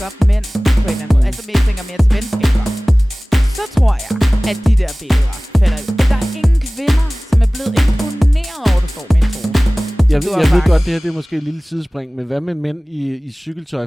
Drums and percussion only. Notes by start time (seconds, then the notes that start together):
0.10 closed hi-hat, shaker
0.22 kick, closed hi-hat, shaker
0.33 closed hi-hat, shaker
0.44 open hi-hat, shaker
0.55 closed hi-hat, high conga, shaker
0.66 kick, snare, closed hi-hat, shaker
0.77 closed hi-hat, high conga, shaker
0.88 open hi-hat, high conga, shaker
0.99 closed hi-hat, shaker
1.10 kick, closed hi-hat, shaker
1.22 closed hi-hat, shaker
1.33 open hi-hat, shaker
1.44 closed hi-hat, shaker
1.55 kick, snare, closed hi-hat, shaker
1.66 closed hi-hat, shaker
1.77 open hi-hat, shaker
1.88 closed hi-hat, shaker
1.99 kick, closed hi-hat, shaker
2.10 snare, closed hi-hat, high conga, shaker
2.22 open hi-hat, shaker
2.33 closed hi-hat, high conga, shaker
2.44 kick, snare, closed hi-hat, shaker
2.55 closed hi-hat, high conga, shaker
2.66 open hi-hat, high conga, shaker
2.77 closed hi-hat, shaker
2.88 kick, closed hi-hat, shaker
2.99 closed hi-hat, shaker
3.11 open hi-hat, shaker
3.22 closed hi-hat, shaker
3.33 kick, snare, closed hi-hat, shaker
3.44 closed hi-hat, shaker
3.55 open hi-hat, shaker
3.66 closed hi-hat, shaker
3.77 kick, closed hi-hat, shaker
3.88 closed hi-hat, shaker
3.99 open hi-hat, shaker
4.11 closed hi-hat, high conga, shaker
4.22 kick, snare, closed hi-hat, shaker
4.33 closed hi-hat, high conga, shaker
4.44 open hi-hat, high conga, shaker
4.55 closed hi-hat, shaker
4.66 kick, closed hi-hat, shaker
4.77 closed hi-hat, shaker
4.88 open hi-hat, shaker
4.99 closed hi-hat, shaker
5.10 kick, snare, closed hi-hat, shaker
5.22 closed hi-hat, shaker
5.33 open hi-hat, shaker
5.44 closed hi-hat, shaker
5.55 kick, closed hi-hat, shaker
5.66 snare, closed hi-hat, high conga, shaker
5.77 open hi-hat, shaker
5.88 closed hi-hat, high conga, shaker
5.99 kick, snare, closed hi-hat, shaker
6.11 closed hi-hat, high conga, shaker
6.22 open hi-hat, high conga, shaker
6.33 closed hi-hat, shaker
6.44 kick, closed hi-hat, shaker
6.55 closed hi-hat, shaker
6.66 open hi-hat, shaker
6.77 closed hi-hat, shaker
6.88 kick, snare, closed hi-hat, shaker
6.99 closed hi-hat, shaker
7.10 open hi-hat, shaker
7.22 closed hi-hat, shaker
7.33 kick, closed hi-hat, shaker
7.44 closed hi-hat, shaker
7.55 open hi-hat, shaker
7.66 closed hi-hat, high conga, shaker
7.77 kick, snare, closed hi-hat, shaker
7.88 closed hi-hat, high conga, shaker
7.99 open hi-hat, high conga, shaker
8.10 closed hi-hat, shaker
8.22 kick, closed hi-hat, shaker
8.33 closed hi-hat, shaker
8.44 open hi-hat, shaker
8.55 closed hi-hat, shaker
8.66 kick, snare, closed hi-hat, shaker
8.77 closed hi-hat, shaker
8.88 open hi-hat, shaker
8.99 closed hi-hat, shaker
9.11 kick, closed hi-hat, shaker
9.22 snare, closed hi-hat, high conga, shaker
9.33 open hi-hat, shaker
9.44 closed hi-hat, high conga, shaker
9.55 kick, snare, closed hi-hat, shaker
9.66 closed hi-hat, high conga, shaker
9.77 open hi-hat, high conga, shaker
9.88 closed hi-hat, shaker
9.99 kick, closed hi-hat, shaker
10.11 closed hi-hat, shaker
10.22 open hi-hat, shaker
10.33 closed hi-hat, shaker
10.44 kick, snare, closed hi-hat, shaker
10.55 closed hi-hat, shaker
10.66 kick, crash